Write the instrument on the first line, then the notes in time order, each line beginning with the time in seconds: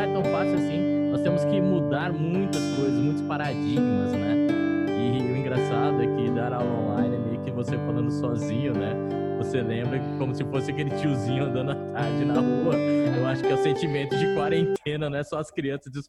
steel-string acoustic guitar
Already playing: G2 D3 G4
0.19 G2
0.24 D4
0.57 D4
1.26 D3
2.00 F4
2.34 G2 D4
2.53 F4
2.72 D4
3.44 D3 D4
3.76 B3
4.13 D4
4.49 G2 E4
4.87 G4
5.19 A4
5.55 D3 G4
6.27 B3
6.60 G2 B3
6.97 B3
7.68 D3
8.42 D4
8.74 G2 G4
9.10 F4
9.84 D3
10.55 G4
10.90 G2 G4
11.28 F4
11.99 D3 D4
12.35 B3
12.72 D4
13.04 C3 E4
13.43 G4
13.76 A4
14.11 G3 G4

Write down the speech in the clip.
é tão fácil assim. Nós temos que mudar muitas coisas, muitos paradigmas, né? E o engraçado é que dar aula online é meio que você falando sozinho, né? Você lembra como se fosse aquele tiozinho andando à tarde na rua. Eu acho que é o sentimento de quarentena, não é só as crianças e os